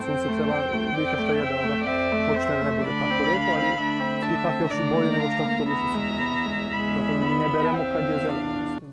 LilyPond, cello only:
\new Staff \with { instrumentName = "Cello" } { \clef bass \time 3/4 \key e \phrygian \tempo 4 = 62 f,4 f,4 f,4 | d,4 d,4 d,4 | e,4 e,4 e,4 | }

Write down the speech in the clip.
sunce treba, biljka šta jede, onda počne da ne bude tako lijepo, ali ipak još bolje nego što dobiješ u supermarketu. Ne. Zato mi ne beremo kad je zeleno, mislim.